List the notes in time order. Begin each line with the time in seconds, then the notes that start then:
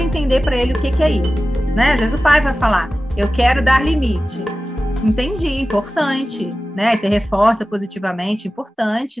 Already playing: F1 F3 A#3 C4 D#4 G#4 C5 G5
0.00 C5, closed hi-hat, djembe slap, cabasa
0.13 D#4, kick, closed hi-hat, cabasa
0.31 F4, closed hi-hat, cabasa
0.43 D#4, kick, djembe bass, claves
0.62 C2 F4, kick, closed hi-hat, djembe slap, djembe tone, cabasa
0.75 G#4, cross-stick, closed hi-hat, cabasa
0.93 C5, closed hi-hat, djembe slap, djembe bass, cabasa
1.05 F3 A#3 D#4 G#4
1.24 F4, closed hi-hat, djembe tone, cabasa, claves
1.36 F1 F3 A#3 D#4 G#4, closed hi-hat, cabasa
1.55 C5, closed hi-hat, djembe bass, cabasa
1.68 D#4
1.86 F3 A#3 D#4 F4 G#4, closed hi-hat, cabasa
1.99 D#4, cross-stick, closed hi-hat, cabasa, claves
2.17 C2 F4, kick, closed hi-hat, djembe tone, cabasa
2.29 F1 F3 A#3 D#4 G#4, kick
2.48 F3 A#3 D#4 G#4 C5, closed hi-hat, djembe tone, cabasa
2.61 F1 F3 C4 G#4 G5, kick, cabasa
2.80 cabasa
2.91 kick, djembe tone, djembe bass
3.10 C2, kick, djembe slap, cabasa
3.23 cross-stick, cabasa
3.42 djembe slap, djembe bass, cabasa
3.52 F3 A#3 D#4 G#4
3.73 cabasa
3.85 C2, djembe bass, cabasa
4.04 djembe tone, cabasa
4.16 F2, djembe slap
4.32 F3 A#3 D#4, cabasa
4.36 G#4
4.47 cross-stick, cabasa
4.66 cabasa
4.77 F1, djembe tone
4.96 djembe slap, cabasa
5.08 kick, cabasa
5.28 cabasa
5.39 kick
5.57 kick, cabasa
5.70 cross-stick, cabasa
5.90 cabasa
6.00 F3 A#3 D#4 G#4
6.21 cabasa
6.31 F3 A#3 D#4 G#4, cabasa
6.51 cabasa
6.82 cabasa
6.94 cross-stick, cabasa
7.12 kick, cabasa
7.24 kick
7.44 cabasa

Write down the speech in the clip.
entender para ele o que, que é isso. Né? Às vezes o pai vai falar, eu quero dar limite. Entendi, importante, né? Você reforça positivamente, importante,